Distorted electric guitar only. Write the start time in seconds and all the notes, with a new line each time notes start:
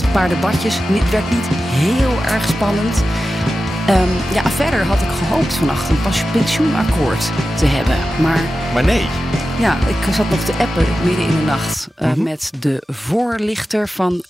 0.03 F2 C3 F3 A3 C4 F4
0.28 F2 C3 F3 A3 C4 F4
0.52 F2 C3 F3 A3 C4 F4
0.76 F2 C3 F3 A3 C4 F4
1.02 F2 C3 F3 A3 C4 F4
1.26 F2 C3 F3 A3 C4 F4
1.51 F2 C3 F3 A3 C4 F4
1.75 F2 C3 F3 A3 C4 F4
1.99 A2 E3 A3 C#4 E4
2.25 A2 E3 A3 C#4 E4
2.49 A2 E3 A3 C#4 E4
2.73 A2 E3 A3 C#4 E4
2.98 A2 E3 A3 C#4 E4
3.22 A2 E3 A3 C#4 E4
3.46 A2 E3 A3 C#4 E4
3.71 A2 E3 A3 C#4 E4
3.96 F2 C3 F3 A3 C4 F4
4.20 F2 C3 F3 A3 C4 F4
4.45 F2 C3 F3 A3 C4 F4
4.67 F2 C3 F3 A3 C4 F4
4.93 F2 C3 F3 A3 C4 F4
5.17 F2 C3 F3 A3 C4 F4
5.42 F2 C3 F3 A3 C4 F4
5.66 F2 C3 F3 A3 C4 F4
5.91 A2 E3 A3 C#4 E4
6.14 A2 E3 A3 C#4 E4
6.38 A2 E3 A3 C#4 E4
6.63 A2 E3 A3 C#4 E4
6.88 A2 E3 A3 C#4 E4
7.12 A2 E3 A3 C#4 E4
7.36 A2 E3 A3 C#4 E4
7.62 A2 E3 A3 C#4 E4
7.87 F2 C3 F3 A3 C4 F4
8.11 F2 C3 F3 A3 C4 F4
8.36 F2 C3 F3 A3 C4 F4
8.60 F2 C3 F3 A3 C4 F4
8.83 F2 C3 F3 A3 C4 F4
9.08 F2 C3 F3 A3 C4 F4
9.33 F2 C3 F3 A3 C4 F4
9.57 F2 C3 F3 A3 C4 F4
9.82 A2 E3 A3 C#4 E4
10.06 A2 E3 A3 C#4 E4
10.30 A2 E3 A3 C#4 E4
10.55 A2 E3 A3 C#4 E4
10.80 A2 E3 A3 C#4 E4
11.04 A2 E3 A3 C#4 E4
11.29 A2 E3 A3 C#4 E4
11.54 A2 E3 A3 C#4 E4